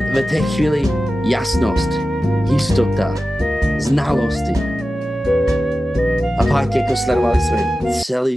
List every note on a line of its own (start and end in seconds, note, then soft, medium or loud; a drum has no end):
0.00 0.34 A#1 medium
0.00 0.81 A#2 soft
0.00 0.34 G3 medium
0.00 0.34 A#3 medium
0.00 0.41 D#5 medium
0.14 cross-stick medium
0.14 closed hi-hat soft
0.37 0.80 A#1 medium
0.37 0.67 G3 medium
0.37 0.67 A#3 soft
0.37 0.67 D4 soft
0.37 0.64 C5 medium
0.37 closed hi-hat soft
0.60 0.84 A#4 medium
0.60 kick soft
0.60 closed hi-hat soft
0.83 1.49 G#1 medium
0.83 1.74 G#2 medium
0.83 1.29 F#3 soft
0.83 1.30 C4 medium
0.83 1.30 F4 medium
0.83 1.10 C5 medium
0.83 kick medium
0.83 cross-stick medium
0.83 closed hi-hat medium
1.06 2.51 A#4 medium
1.06 closed hi-hat soft
1.29 closed hi-hat soft
1.52 1.74 D#2 medium
1.52 2.19 F#3 medium
1.52 2.19 C4 medium
1.52 2.19 F4 medium
1.52 kick soft
1.52 closed hi-hat soft
1.76 2.19 D#2 medium
1.76 2.67 D#3 medium
1.76 kick medium
1.76 cross-stick medium
1.76 closed hi-hat medium
2.00 closed hi-hat soft
2.22 2.65 G#1 medium
2.22 2.65 F#3 medium
2.22 2.66 C4 medium
2.22 2.66 F4 medium
2.22 closed hi-hat soft
2.46 2.71 C5 medium
2.46 kick soft
2.46 closed hi-hat soft
2.69 3.34 G1 medium
2.69 3.59 G3 medium
2.69 3.15 D4 medium
2.69 3.15 F4 soft
2.69 3.15 A#4 medium
2.69 3.20 A#4 medium
2.69 kick medium
2.69 cross-stick medium
2.69 closed hi-hat medium
2.92 closed hi-hat soft
3.15 3.43 D5 medium
3.15 cross-stick medium
3.15 closed hi-hat soft
3.38 3.60 D2 medium
3.38 4.05 F4 medium
3.38 4.05 A#4 medium
3.38 3.83 D#5 medium
3.38 kick soft
3.38 closed hi-hat soft
3.62 4.05 D2 medium
3.62 4.53 D3 medium
3.62 kick medium
3.62 closed hi-hat medium
3.85 cross-stick medium
3.85 closed hi-hat soft
4.08 4.52 D2 medium
4.08 4.52 D4 medium
4.08 4.52 F4 medium
4.08 4.52 A#4 medium
4.08 closed hi-hat soft
4.12 4.37 D5 medium
4.32 4.57 F5 medium
4.32 kick soft
4.32 closed hi-hat soft
4.54 5.20 A#1 medium
4.54 5.46 A#2 medium
4.54 5.21 G#3 soft
4.54 5.21 C#4 medium
4.54 5.21 E4 medium
4.54 kick medium
4.54 cross-stick medium
4.54 closed hi-hat medium
4.58 4.83 D#5 medium
4.78 6.00 C#5 medium
4.78 closed hi-hat soft
5.01 closed hi-hat soft
5.24 5.46 E2 medium
5.24 5.91 C#4 medium
5.24 5.91 G4 medium
5.24 5.91 B4 medium
5.24 kick soft
5.24 closed hi-hat soft
5.47 5.91 D#2 medium
5.47 6.39 D#3 soft
5.47 kick medium
5.47 cross-stick medium
5.47 closed hi-hat medium
5.71 closed hi-hat soft
5.94 6.37 A#1 medium
5.94 6.24 C#4 soft
5.94 6.24 G4 medium
5.94 6.25 B4 medium
5.94 closed hi-hat soft
5.98 6.19 D#5 medium
6.17 kick soft
6.17 closed hi-hat soft
6.22 6.41 F5 medium
6.40 7.06 G#1 medium
6.40 7.31 G#3 medium
6.40 7.06 B3 medium
6.40 7.07 F#4 medium
6.40 7.07 A#4 medium
6.40 kick medium
6.40 cross-stick medium
6.40 closed hi-hat medium
6.45 6.51 D#5 medium
6.64 closed hi-hat soft
6.69 6.94 F5 medium
6.87 cross-stick medium
6.87 closed hi-hat soft
6.92 7.16 F#5 medium
7.10 7.32 D#2 medium
7.10 7.76 B3 medium
7.10 7.77 F#4 medium
7.10 7.77 A#4 medium
7.10 kick soft
7.10 closed hi-hat soft
7.15 7.82 G#5 loud
7.33 7.77 D#2 medium
7.33 8.03 D#3 soft
7.33 kick medium
7.33 closed hi-hat medium
7.57 cross-stick medium
7.57 closed hi-hat soft
7.80 8.03 D#2 medium
7.80 8.03 B3 medium
7.80 8.03 F#4 medium
7.80 8.03 A#4 medium
7.80 8.03 F5 medium
7.80 closed hi-hat soft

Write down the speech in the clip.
ve té chvíli jasnost, jistota, znalosti. A pak jako sledovali jsme celý